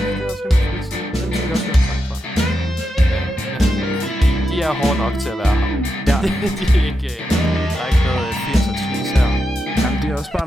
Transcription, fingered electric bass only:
Already playing: G1
0.50 G1
1.13 B1
1.74 C2
2.36 E2
2.98 F2
3.37 A2
3.60 G2
4.22 C2
4.83 C2
5.45 C2
6.06 G2
6.67 C2
7.30 E2
7.92 F2
8.31 A2
8.53 G2
9.16 C2
9.76 C2
10.39 C2

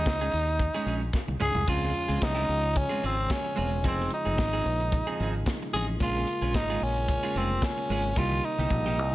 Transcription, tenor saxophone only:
Already playing: D#4
1.41 G#4
1.69 F4
2.23 D#4
2.77 C#4
3.05 C4
3.31 C#4
3.87 C4
4.14 D#4
5.73 G#4
6.02 F4
6.55 D#4
6.84 C#4
7.37 C4
7.64 C#4
8.18 F4
8.45 D#4

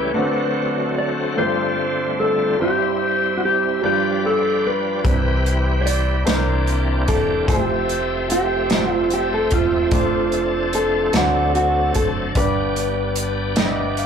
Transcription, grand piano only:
Already playing: G3 C#4 E4 B4
0.14 D3 A3 C4 D4 F#4
1.36 G2 A3 F4 G4 B4
1.45 C5
2.59 G2 G3 C4 E4 B4
2.68 C5
3.82 G2 G3 D4 F4 B4
5.04 C3 G3 C4 D4 B4
5.12 E4
6.26 C3 D4 E4 A4
6.34 A#4
7.48 G3 E4 F4 C5
7.54 A3
8.70 G3 E4 F4 C5
8.76 A3
9.92 A3 D4 F4 C5
11.13 D3 A3 D4 F#4 C5
12.35 G2 B3 D4 G4 D5
13.56 B3 D4 G4 D#5
13.65 E5
13.99 F5

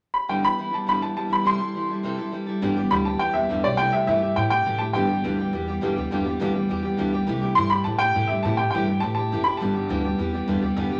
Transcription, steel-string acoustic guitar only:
0.29 G2 D3 E3 G3 B3 E4
0.43 E3 G3 B3 E4
0.57 E3 G3 B3 E4
0.71 E3 G3 B3 E4
0.86 G2 D3 E3 G3 B3 E4
1.01 E3 G3 B3 E4
1.16 E3 G3 B3 E4
1.30 E3 G3 B3 E4
1.44 C3 E3 G3 E4 A4
1.58 G3 E4 A4
1.74 E3 G3 E4 A4
1.89 G3 E4 A4
2.03 C3 E3 G3 E4 A4
2.17 G3 E4 A4
2.31 E3 G3 E4 A4
2.47 G3 E4 A4
2.61 G2 D3 E3 G3 B3 G4
2.76 E3 G3 B3 G4
2.90 G2 D3 E3 G3 B3 G4
3.05 E3 G3 B3 G4
3.19 E3 G3 B3 G4
3.34 E3 G3 B3 G4
3.49 G2 D3 E3 G3 B3 G4
3.64 E3 G3 B3 G4
3.78 C3 E3 A3 E4 G4
3.92 A3 E4 G4
4.07 C3 E3 A3 E4 G4
4.21 A3 E4 G4
4.36 E3 A3 E4 G4
4.51 A3 E4 G4
4.65 C3 E3 A3 E4 G4
4.79 A3 E4 G4
4.94 G2 D3 E3 G3 B3 G4
5.09 E3 G3 B3 G4
5.24 G2 D3 E3 G3 B3 G4
5.39 E3 G3 B3 G4
5.53 E3 G3 B3 G4
5.67 E3 G3 B3 G4
5.81 G2 D3 E3 G3 B3 G4
5.96 E3 G3 B3 G4
6.11 G2 D3 E3 G3 B3 G4
6.24 E3 G3 B3 G4
6.40 G2 D3 E3 G3 B3 G4
6.53 E3 G3 B3 G4
6.68 E3 G3 B3 G4
6.83 E3 G3 B3 G4
6.97 G2 D3 E3 G3 B3 G4
7.12 E3 G3 B3 G4
7.27 C3 E3 A3 E4 G4
7.41 A3 E4 G4
7.56 C3 E3 A3 E4 G4
7.71 A3 E4 G4
7.86 E3 A3 E4 G4
8.01 A3 E4 G4
8.15 C3 E3 A3 E4 G4
8.30 A3 E4 G4
8.44 C3 E3 A3 E4 G4
8.58 A3 E4 G4
8.73 C3 E3 A3 E4 G4
8.88 A3 E4 G4
9.02 E3 A3 E4 G4
9.17 A3 E4 G4
9.31 C3 E3 A3 E4 G4
9.46 A3 E4 G4
9.60 G2 D3 E3 G3 B3 G4
9.75 E3 G3 B3 G4
9.88 G2 D3 E3 G3 B3 G4
10.04 E3 G3 B3 G4
10.18 E3 G3 B3 G4
10.33 E3 G3 B3 G4
10.47 G2 D3 E3 G3 B3 G4
10.61 E3 G3 B3 G4
10.76 G2 D3 E3 G3 B3 G4
10.91 E3 G3 B3 G4

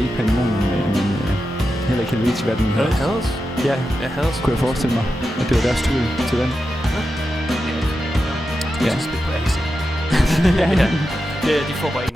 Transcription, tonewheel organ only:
Already playing: G#3 F4
0.27 F3 A3 C4 F4
0.62 A3 F4
1.23 C5
1.29 C#5
1.44 D#5
1.60 C#5
1.72 C5
1.77 C#5
1.94 D#5
2.11 C#5
2.26 A4 F5
2.93 F3 A3 C4

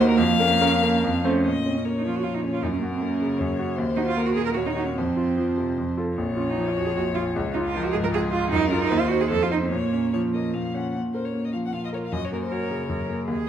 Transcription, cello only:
Already playing: A#3
0.60 C#4
0.82 A#3
1.03 C4
1.25 C#4
1.65 C4
1.77 C#4
1.98 D#4
2.06 F4
2.16 F#4
2.23 F4
2.34 D#4
2.44 C#4
2.54 F4
2.63 D#4
2.71 C#4
2.80 A#3
2.91 C4
3.00 C#4
3.96 D#4
4.07 F4
4.26 F#4
4.35 G#4
4.45 A#4
4.54 F#4
4.66 D#4
4.75 D#4
4.87 C#4
4.97 C4
6.37 C#4
6.50 D#4
6.68 F4
6.75 F#4
6.85 G#4
6.95 F#4
7.14 F4
7.54 D#4
7.65 F4
7.83 F#4
7.92 G#4
8.04 A#4
8.14 G#4
8.32 F4
8.51 D#4
8.69 C#4
8.79 D#4
9.00 F4
9.08 F#4
9.21 G#4
9.30 A4
9.43 F4
9.51 D#4
9.62 C4
9.72 A#3
10.97 C#4
11.74 F4
12.13 F#4
12.50 A#4
12.90 A#4
13.28 G#4

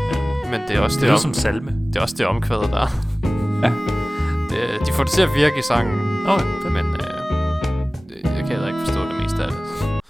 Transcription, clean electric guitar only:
0.11 E3 B3 D#4 G#4
1.37 E3 B3 D#4 G#4
2.62 E3 B3 D#4 G#4
3.23 F#3 C4 D#4 A4
3.86 F#3 C4 D#4 A4
4.80 F#3 C4 D#4 A4
5.13 F#3 C4 D#4 A4
6.36 F#3 C4 D#4 A4
7.30 F#3 C4 D#4 A4
7.61 F#3 C4 D#4 A4
8.24 E3 B3 D#4 G#4
8.87 E3 B3 D#4 G#4
9.81 E3 B3 D#4 G#4

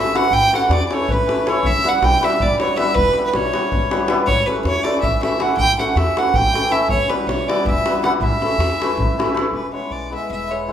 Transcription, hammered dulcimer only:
Already playing: E3
0.13 E3 A3 C#4 E4
0.52 E3 A3 C#4 E4
0.91 E3 A3 C#4 E4
1.27 E3 A3 C#4 E4
1.46 E3 A3 C#4 E4
1.84 E3 G3 B3 E4
2.20 E3 G3 B3 E4
2.61 E3 G3 B3 E4
2.78 E3 G3 B3 E4
3.16 E3 G3 B3 E4
3.52 E3 G3 B3 E4
3.90 E3 G3 B3 E4
4.08 E3 G3 B3 E4
4.46 E3 A3 C#4 E4
4.83 E3 A3 C#4 E4
5.21 E3 A3 C#4 E4
5.39 E3 A3 C#4 E4
5.78 E3 A3 C#4 E4
6.16 E3 A3 C#4 E4
6.53 E3 A3 C#4 E4
6.70 E3 A3 C#4 E4
7.08 E3 G3 B3 E4
7.48 E3 G3 B3 E4
7.86 E3 G3 B3 E4
8.03 E3 G3 B3 E4
8.41 E3 A3 C#4 E4
8.80 E3 A3 C#4 E4
9.17 E3 A3 C#4 E4
9.34 E3 A3 C#4 E4
9.72 E3 G#3 B3 E4
10.10 E3 G#3 B3 E4
10.49 E3 G#3 B3 E4
10.67 E3 G#3 B3 E4

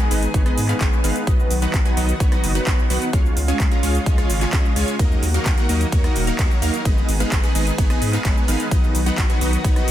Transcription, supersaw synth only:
0.11 G#3 B3 D#4 B4 D#5
0.34 G#3 B3 D#4 B4 C#5
0.46 G#3 B3 D#4 B4 D#5
0.69 G#3 B3 D#4 B4 F5
0.81 C#5
1.04 G#3 B3 D#4 B4 F5
1.27 F#3 B3 D#4 B4 D#5
1.62 F#3 B3 D#4 B4 F#5
1.85 F#3 B3 D#4 B4 G#5
1.97 F#3 B3 D#4 B4 D#5
2.20 F#3 B3 D#4 B4 C#5
2.32 F#3 B3 D#4 B4 D#5
2.55 F#3 B3 D#4 B4 F#5
2.67 B3 D#4 B4 C#5
2.90 F#3 B3 D#4 B4 F#5
3.13 G#3 C#4 F4 C#5 F5
3.48 G#3 C#4 F4 C#5 G#5
3.71 G#3 C#4 F4 C#5 A#5
3.83 G#3 C#4 F4 C#5 F5
4.06 G#3 C#4 F4 C#5 D#5
4.18 G#3 C#4 F4 C#5 F5
4.41 G#3 C#4 F4 C#5 G#5
4.53 G#3 C#4 F4 D#5
4.76 G#3 C#4 F4 C#5 G#5
4.99 F#3 A#3 D#4 A#4 D#5
5.34 F#3 A#3 D#4 A#4 F5
5.58 F#3 A#3 D#4 A#4 F#5
5.69 F#3 A#3 D#4 A#4 D#5
5.92 F#3 A#3 D#4 A#4 C#5
6.04 F#3 A#3 D#4 A#4 D#5
6.27 F#3 A#3 D#4 A#4 F5
6.39 F#3 A#3 D#4 A#4 C#5
6.62 F#3 A#3 D#4 A#4 F5
6.85 G#3 B3 D#4 B4 D#5
7.20 G#3 B3 D#4 B4 F5
7.43 G#3 B3 D#4 B4 F#5
7.55 G#3 B3 D#4 B4 D#5
7.78 G#3 B3 D#4 B4 C#5
7.90 G#3 B3 D#4 B4 D#5
8.13 G#3 B3 D#4 B4 F5
8.25 G#3 B3 D#4 C#5
8.48 G#3 B3 D#4 B4 F5
8.71 F#3 B3 D#4 B4 D#5
9.06 F#3 B3 D#4 B4 F#5
9.30 F#3 B3 D#4 B4 G#5
9.41 F#3 B3 D#4 B4 D#5
9.65 F#3 B3 D#4 B4 C#5
9.76 F#3 B3 D#4 B4 D#5

